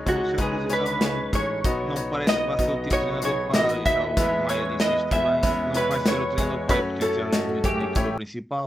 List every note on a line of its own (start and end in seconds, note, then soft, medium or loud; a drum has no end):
0.00 1.67 C#3 soft
0.00 0.06 G#3 medium
0.00 0.06 C#4 medium
0.00 0.06 D#4 medium
0.00 1.01 G#4 medium
0.00 0.06 C#5 medium
0.06 0.36 C#2 medium
0.06 0.31 G#3 medium
0.06 0.31 C#4 medium
0.06 0.31 D#4 medium
0.06 0.40 F#4 medium
0.06 0.31 C#5 medium
0.06 kick medium
0.06 closed hi-hat medium
0.38 1.29 C#2 medium
0.38 0.63 G#3 medium
0.38 0.63 C#4 medium
0.38 0.63 D#4 medium
0.38 0.72 G#4 medium
0.38 0.63 B4 medium
0.38 kick medium
0.38 closed hi-hat medium
0.70 0.95 G#3 medium
0.70 0.95 C#4 medium
0.70 0.95 D#4 medium
0.70 1.31 B4 medium
0.70 0.95 C#5 medium
0.70 closed hi-hat medium
0.86 closed hi-hat soft
1.01 1.26 G#3 medium
1.01 1.26 C#4 medium
1.01 1.26 D#4 medium
1.01 1.26 G#4 medium
1.01 snare medium
1.01 closed hi-hat medium
1.33 1.62 A1 medium
1.33 1.58 G#3 medium
1.33 1.58 C#4 medium
1.33 1.58 D#4 medium
1.33 1.58 G#4 medium
1.33 1.93 C#5 medium
1.33 kick medium
1.33 snare soft
1.33 closed hi-hat medium
1.64 2.55 B1 medium
1.64 2.55 B2 medium
1.64 1.90 B3 medium
1.64 1.90 D#4 medium
1.64 1.90 F#4 medium
1.64 1.90 D#5 medium
1.64 kick loud
1.64 closed hi-hat medium
1.96 2.21 B3 medium
1.96 2.21 D#4 medium
1.96 2.21 F#4 medium
1.96 2.21 C#5 medium
1.96 closed hi-hat medium
2.27 2.53 B3 medium
2.27 2.53 D#4 medium
2.27 2.53 F#4 medium
2.27 2.53 D#5 medium
2.27 2.92 D#5 medium
2.27 snare medium
2.27 closed hi-hat medium
2.59 3.18 B1 medium
2.59 2.84 B3 medium
2.59 2.84 D#4 medium
2.59 2.84 F#4 medium
2.59 2.84 D#5 medium
2.59 kick medium
2.59 closed hi-hat medium
2.90 3.16 B3 medium
2.90 3.16 D#4 medium
2.90 3.16 F#4 medium
2.90 3.21 C#5 medium
2.90 3.16 D#5 medium
2.90 kick medium
2.90 closed hi-hat medium
3.22 3.52 B1 medium
3.22 3.47 B3 medium
3.22 3.47 D#4 medium
3.22 3.48 F#4 medium
3.22 3.47 G#4 medium
3.22 3.54 C#5 medium
3.22 closed hi-hat medium
3.54 3.83 A1 medium
3.54 3.79 B3 medium
3.54 3.79 D#4 medium
3.54 3.79 F#4 medium
3.54 3.79 D#5 medium
3.54 3.85 D#5 medium
3.54 snare medium
3.54 closed hi-hat medium
3.69 closed hi-hat soft
3.85 4.15 D#2 medium
3.85 4.10 B3 medium
3.85 4.10 D#4 medium
3.85 4.10 F#4 medium
3.85 4.10 D#5 medium
3.85 4.49 E5 loud
3.85 kick medium
3.85 closed hi-hat medium
4.17 5.08 E2 medium
4.17 5.08 E3 medium
4.17 4.42 G#3 medium
4.17 4.42 B3 medium
4.17 4.47 B3 medium
4.17 4.42 E4 medium
4.17 4.42 B4 medium
4.17 kick medium
4.17 closed hi-hat medium
4.49 4.74 G#3 medium
4.49 4.73 B3 medium
4.49 4.74 E4 medium
4.49 4.74 B4 medium
4.49 4.81 C#5 medium
4.49 closed hi-hat medium
4.65 4.95 C#4 medium
4.80 5.05 G#3 medium
4.80 5.05 B3 medium
4.80 5.05 E4 medium
4.80 5.05 B4 medium
4.80 5.12 D#5 medium
4.80 snare medium
4.80 closed hi-hat medium
5.11 5.41 E2 medium
5.11 5.36 G#3 medium
5.11 5.37 B3 medium
5.11 5.27 B3 medium
5.11 5.37 E4 medium
5.11 5.37 B4 medium
5.11 5.76 E5 medium
5.11 kick medium
5.11 closed hi-hat medium
5.43 6.34 E2 medium
5.43 5.68 G#3 medium
5.43 5.68 B3 medium
5.43 5.73 C#4 medium
5.43 5.68 E4 medium
5.43 5.68 B4 medium
5.43 kick medium
5.43 closed hi-hat medium
5.74 6.00 G#3 medium
5.74 6.00 B3 medium
5.74 5.90 E4 medium
5.74 6.00 E4 medium
5.74 6.08 B4 medium
5.74 6.00 C#5 medium
5.74 closed hi-hat medium
5.91 closed hi-hat soft
6.05 6.31 G#3 medium
6.05 6.31 B3 medium
6.05 6.31 E4 medium
6.05 6.31 B4 medium
6.05 6.70 C#5 medium
6.05 snare medium
6.05 closed hi-hat medium
6.37 6.67 E2 medium
6.37 6.63 G#3 medium
6.37 6.62 B3 medium
6.37 6.63 E4 medium
6.37 6.63 G#4 medium
6.37 kick medium
6.37 closed hi-hat medium
6.69 7.60 F#2 medium
6.69 6.94 A3 medium
6.69 6.94 C#4 medium
6.69 7.00 C#4 medium
6.69 6.94 F#4 medium
6.69 6.79 B4 medium
6.69 6.94 C#5 loud
6.69 kick loud
6.69 closed hi-hat medium
7.01 7.26 A3 medium
7.01 7.26 C#4 medium
7.01 7.31 E4 medium
7.01 7.26 F#4 medium
7.01 7.26 A4 medium
7.01 7.65 A4 medium
7.01 closed hi-hat medium
7.33 7.58 A3 medium
7.33 7.58 C#4 medium
7.33 7.58 F#4 medium
7.33 7.58 D#5 medium
7.33 snare medium
7.33 closed hi-hat medium
7.49 7.64 F#4 medium
7.64 7.93 F#2 medium
7.64 7.89 A3 medium
7.64 7.89 C#4 medium
7.64 7.89 F#4 medium
7.64 8.18 G4 medium
7.64 7.89 G#4 medium
7.64 kick medium
7.64 closed hi-hat medium
7.80 8.10 C#4 medium
7.95 8.18 A1 medium
7.95 8.18 A2 medium
7.95 8.18 A3 medium
7.95 8.18 E4 medium
7.95 8.18 G4 medium
7.95 8.18 C#5 medium
7.95 kick medium
7.95 closed hi-hat medium